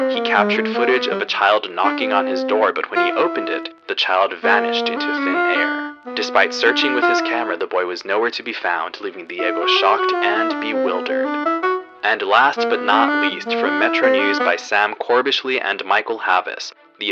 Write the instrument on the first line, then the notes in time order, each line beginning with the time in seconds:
tenor saxophone
0.00 C4
0.15 A#3
0.37 G#3
0.53 A3
0.74 A#3
0.90 B3
1.11 G3
1.84 D4
2.00 C4
2.96 F4
3.10 E4
4.44 A#3
4.97 D4
5.18 C#4
5.34 F4
5.55 D4
6.06 B3
6.66 D4
6.82 D4
7.02 F4
7.18 E4
9.39 E4
9.61 F#4
9.76 G4
9.99 F#4
10.13 F4
10.35 E4
10.51 D4
10.72 C4
10.87 B3
11.09 C4
11.25 D4
11.46 E4
11.63 F#4
12.57 A#3
12.71 B3
12.92 C#4
13.08 D4
13.30 G3
13.45 A#3
13.66 D4
13.81 E4
14.03 C4
14.19 D4
14.40 B3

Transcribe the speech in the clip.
He captured footage of a child knocking on his door, but when he opened it, the child vanished into thin air. Despite searching with his camera, the boy was nowhere to be found, leaving Diego shocked and bewildered. And last but not least, from Metro News by Sam Corbishley and Michael Havis, the